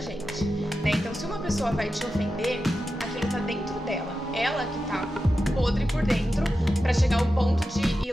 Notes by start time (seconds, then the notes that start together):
Already playing: D#3 B3 G#4, riser
0.07 G#1, kick
0.20 closed hi-hat
0.28 finger snap, closed hi-hat
0.41 high conga
0.72 finger snap, closed hi-hat
0.84 low conga
0.93 G#1, finger snap, snare, high conga
1.15 closed hi-hat
1.49 kick, high conga
1.58 closed hi-hat
1.72 low conga
1.79 G#1, kick
1.93 closed hi-hat
2.01 finger snap, closed hi-hat
2.15 high conga
2.44 finger snap, closed hi-hat
2.66 snare, high conga
2.87 closed hi-hat
3.01 finger snap
3.09 G#1
3.22 finger snap, high conga
3.31 closed hi-hat
4.95 cross-stick
5.03 cross-stick
5.16 cross-stick
5.24 D#1 D#3 F#3 F4 A#4, kick
5.38 closed hi-hat, high conga
5.46 finger snap, closed hi-hat, low conga
5.59 kick
5.67 high conga
5.89 finger snap, closed hi-hat
6.02 high conga
6.11 snare
6.33 closed hi-hat, high conga
6.46 finger snap
6.54 D#2
6.67 finger snap, high conga
6.76 closed hi-hat
6.97 D#2, kick
7.10 closed hi-hat, high conga
7.19 finger snap, closed hi-hat, low conga
7.40 high conga
7.62 finger snap, closed hi-hat
7.75 high conga
7.84 D#1, finger snap, snare